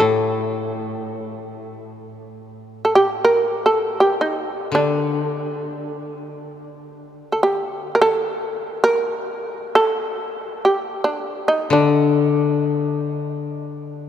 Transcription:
0.00 3.10 A2 soft
0.00 1.08 A4 medium
1.08 1.34 G#4 medium
1.34 2.08 G4 medium
2.85 2.92 A4 soft
2.95 3.21 G4 medium
3.25 3.65 A#4 medium
3.66 3.98 A4 medium
4.00 4.21 G4 medium
4.21 4.70 D#4 medium
4.72 7.66 D3 soft
4.72 6.17 D4 medium
7.32 7.42 A4 soft
7.43 7.91 G4 medium
7.95 8.01 A#4 medium
8.01 8.76 A4 medium
8.84 9.72 A#4 medium
9.75 10.61 A4 medium
10.65 11.01 G4 medium
11.04 11.46 D4 medium
11.48 11.69 D#4 medium
11.70 14.09 D3 soft
11.70 13.87 D4 medium

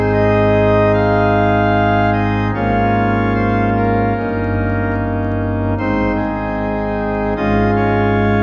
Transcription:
0.00 2.51 G#1 medium
0.00 2.51 G#2 soft
0.00 2.51 C4 soft
0.00 2.51 D#4 soft
0.00 2.51 G#4 soft
0.00 0.12 C5 medium
0.13 0.92 D#5 loud
0.93 2.10 F5 medium
2.13 2.48 D#5 medium
2.54 4.13 G#1 soft
2.54 4.13 G#2 medium
2.54 4.13 A#3 soft
2.54 4.13 C#4 soft
2.54 4.13 F4 soft
2.54 3.33 C#5 medium
3.35 3.70 C5 medium
3.77 4.94 A#4 medium
4.17 5.74 G1 medium
4.17 5.74 G2 medium
4.17 5.74 A#3 soft
4.17 5.74 C#4 soft
4.17 5.74 D#4 soft
5.79 7.34 G#1 medium
5.79 7.34 G#2 medium
5.79 7.34 C4 soft
5.79 7.34 D#4 soft
5.79 6.12 C5 medium
6.16 7.33 G#4 medium
7.36 8.43 G#1 soft
7.36 8.43 G#2 medium
7.36 8.43 G#3 soft
7.36 8.43 C#4 soft
7.36 8.43 F4 soft
7.36 7.71 D#5 loud
7.76 8.43 C#5 medium

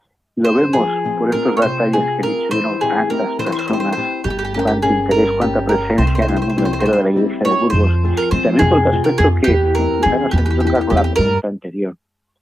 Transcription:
0.44 0.72 C5 medium
0.73 1.33 F3 soft
0.73 1.30 G#4 medium
1.04 1.32 C4 soft
1.04 1.33 F4 soft
1.04 1.33 G#4 soft
1.32 1.82 C4 soft
1.32 1.82 F4 soft
1.32 1.83 G#4 soft
1.32 1.54 A#4 medium
1.57 1.62 C#5 soft
1.62 2.22 C3 soft
1.62 1.95 C5 medium
1.93 2.22 C4 soft
1.93 2.23 F4 soft
1.93 2.21 G#4 medium
1.93 2.23 G#4 soft
2.23 2.47 C4 soft
2.23 2.47 F4 soft
2.23 2.47 G#4 soft
2.23 2.50 A#4 medium
2.51 3.09 E3 soft
2.51 2.83 C5 medium
2.81 3.10 C4 soft
2.81 3.11 E4 soft
2.81 3.11 G4 soft
2.81 3.08 G#4 medium
3.10 3.58 C4 soft
3.10 3.58 E4 soft
3.10 3.58 G4 soft
3.10 3.39 A#4 medium
3.39 3.96 E3 soft
3.39 3.45 C5 medium
3.46 3.51 C5 medium
3.52 3.57 C5 medium
3.59 3.66 C5 soft
3.68 3.96 C4 soft
3.68 3.96 E4 soft
3.68 3.96 G4 soft
3.68 3.72 C5 soft
3.73 3.79 C5 soft
3.80 3.90 C5 soft
3.93 4.21 C5 medium
3.97 4.20 C4 soft
3.97 4.20 E4 soft
3.97 4.20 G4 soft
4.24 5.94 G1 soft
4.24 4.82 G3 soft
4.24 4.29 G4 medium
4.30 4.37 G4 soft
4.39 4.43 G4 medium
4.45 4.53 G4 soft
4.54 4.82 C#4 soft
4.54 4.58 G4 medium
4.54 4.83 G4 soft
4.54 4.83 A#4 soft
4.59 4.66 G4 soft
4.67 4.76 G4 soft
4.83 5.30 C#4 soft
4.83 5.30 G4 soft
4.83 5.09 G#4 medium
4.83 5.31 A#4 soft
5.11 5.68 G3 soft
5.11 5.39 A#4 medium
5.41 5.68 C#4 soft
5.41 5.69 G4 soft
5.41 5.71 G4 medium
5.41 5.69 A#4 soft
5.69 5.92 C#4 soft
5.69 5.93 G4 soft
5.69 5.96 A#4 medium
5.69 5.93 A#4 soft
5.98 6.83 C2 medium
5.98 6.55 C3 soft
5.98 6.05 C5 medium
6.07 6.14 C5 soft
6.15 6.21 C5 medium
6.22 6.27 C5 soft
6.28 6.55 C4 soft
6.28 6.56 E4 soft
6.28 6.56 G4 soft
6.28 6.35 C5 soft
6.36 6.41 C5 soft
6.42 6.48 C5 soft
6.50 6.57 C5 soft
6.57 7.04 C4 soft
6.57 7.04 E4 soft
6.57 7.04 G4 soft
6.57 6.64 C5 medium
6.65 6.72 C5 soft
6.73 6.79 C5 soft
6.80 6.84 C5 soft
6.85 7.43 G3 soft
6.85 6.92 C5 soft
6.93 7.01 C5 soft
7.16 7.43 C4 soft
7.16 7.43 E4 soft
7.16 7.44 G4 soft
7.44 7.68 C4 soft
7.44 7.67 E4 soft
7.44 7.68 G4 soft
7.44 7.70 C#5 medium
7.70 8.12 F2 medium
7.70 8.31 F3 soft
7.70 8.14 C5 medium
8.03 8.31 C4 soft
8.03 8.31 F4 soft
8.03 8.32 G#4 soft
8.17 8.31 A#4 medium
8.31 8.51 F3 medium
8.31 8.80 C4 soft
8.31 8.80 F4 soft
8.31 8.80 G#4 soft
8.31 8.61 C5 medium
8.59 8.99 F2 medium
8.59 9.19 C3 medium
8.59 9.02 G#4 medium
8.93 9.19 C4 soft
8.93 9.19 F4 soft
8.93 9.20 G#4 soft
9.04 9.18 A#4 medium
9.18 9.38 F2 medium
9.18 9.43 C4 soft
9.18 9.43 F4 soft
9.18 9.26 G#4 medium
9.18 9.43 G#4 soft
9.44 9.86 E2 medium
9.44 9.74 G4 medium
9.48 10.04 E3 soft
9.75 10.05 C4 soft
9.75 10.02 A#4 medium
9.79 10.06 E4 soft
9.79 10.06 G4 soft
10.03 10.24 E3 medium
10.03 10.52 C4 soft
10.03 10.31 G#4 medium
10.07 10.53 E4 soft
10.07 10.53 G4 soft
10.31 10.71 E2 medium
10.31 10.90 E3 medium
10.31 10.36 G4 medium
10.38 10.44 G4 soft
10.46 10.49 G4 medium
10.51 10.59 G4 soft
10.60 10.89 C4 soft
10.60 10.66 G4 soft
10.64 10.90 E4 soft
10.64 10.90 G4 soft
10.64 10.74 G4 soft
10.75 10.80 G4 soft
10.81 10.89 G4 soft
10.90 11.10 E2 medium
10.90 11.13 C4 soft
10.90 11.13 E4 soft
10.90 10.96 G4 medium
10.90 11.14 G4 soft
10.97 11.03 G4 medium
11.04 11.12 G4 soft
11.16 11.42 G2 medium
11.16 11.42 G3 medium
11.16 11.42 A#4 medium

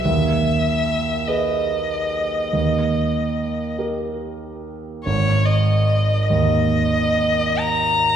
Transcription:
0.04 2.50 D#2 soft
0.04 1.29 E5 medium
1.28 2.50 G#4 soft
1.28 2.50 B4 soft
1.28 3.78 D#5 soft
2.53 5.01 D#2 soft
3.79 5.01 G4 soft
3.79 5.01 A#4 soft
5.04 8.16 G#1 soft
5.04 5.47 C#5 medium
5.46 6.27 D#5 soft
6.28 8.16 D#2 soft
6.28 7.60 D#5 medium
7.58 8.16 A#5 medium

